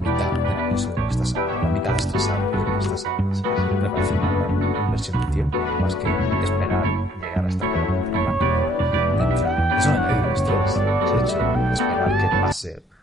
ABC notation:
X:1
M:4/4
L:1/16
Q:1/4=115
K:Edor
V:1 name="Analog synth lead"
z16 | z16 | z16 | z12 z2 c2- |
c2 d4 e2 g4 f2 c2- | c2 d4 e2 g4 a4 |]
V:2 name="Clean electric guitar"
[DGB]2 z [DGB] [DGB] z2 [DGc] z2 [DGB] [DGc] z2 [DGB] z | [B,FA]2 z [B,FA] [B,FA] z2 [B,FB] z2 [B,FA] [B,FB] z2 [B,FA] z | [B,FA]2 z [B,FA] [B,FA] z2 [B,FB] z2 [B,FA] [B,FB] z2 [EAc] z | [EAc]2 z [EAc] [EAc] z2 [EAe] z2 [EAc] [EAe] z2 [EAc] z |
[GBd]2 z [GBd] [GBd] z2 [GBe] z2 [GBd] [GBe] z [GBd] [GBd] z | [B,FA]2 z [B,FA] [B,FA] z2 [B,FB] z2 [B,FA] z3 [B,FA] z |]
V:3 name="Analog polysynth"
[B,EGd]6 z4 [B,EGe]4 z2 | [A,FGB]6 z4 [A,FGB]4 [A,DFB]2- | [A,DFB]4 z6 [A,DFB]4 [A,EFBc]2- | [A,EFBc]4 z6 [A,EFc]4 z2 |
[B,DEGd]3 z [B,DEGd]4 z2 [B,DEGc]4 z2 | [B,FGAd]3 z [B,FGAd]4 z2 [B,FGAd]4 [B,DFAcd]2 |]
V:4 name="Analog synth pad"
z16 | z16 | z16 | z16 |
[E,B,DG]16 | [G,A,B,A]12- [G,A,B,A]2 [D,A,B,F]2 |]
V:5 name="Fretless electric bass" clef=bass
E,,,2 E,,,2 z G,,, z A,,, B,,,2 z2 E,, z B,,, F,,, | G,,,3 G,,, G,,,2 z2 G,,2 z F,, G,, z F,,, E,,, | F,,,2 F,,,2 z A,,, z B,,, D,,2 z2 F,, z F,,, E,,, | F,,,3 F,,, F,,,2 z2 F,,2 z E,, F,, z F,,, F,,, |
E,,,2 z E,,, E,,,2 B,,,2 z E,, z G,,, z B,,, E,,, F,,, | G,,,2 G,,,2 z B,,, z A,,, B,,,2 z2 G,,,2 F,,,2 |]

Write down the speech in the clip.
mitad de nervioso de lo que estás ahora? ¿La mitad de estresado de lo que estás ahora? Me parece una gran inversión de tiempo, más que esperar llegar a estar con la mente en blanco de, de entrada. Es un añadido de estrés, de Sí. hecho, esperar que pase